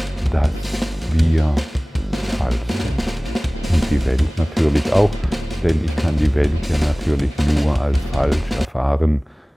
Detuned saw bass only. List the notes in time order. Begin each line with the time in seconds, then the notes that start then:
Already playing: F#1
0.17 F#1
0.44 G1
1.01 A#1
1.20 D2
1.95 G1
2.51 A#1
2.70 G2
2.89 C2
2.98 D1
3.26 A#1
3.44 D1
4.01 F1
4.19 A1
4.94 D1
5.51 F1
5.69 D2
6.17 A1
6.44 E1
7.01 G1
7.19 B1
7.94 E1
8.51 G1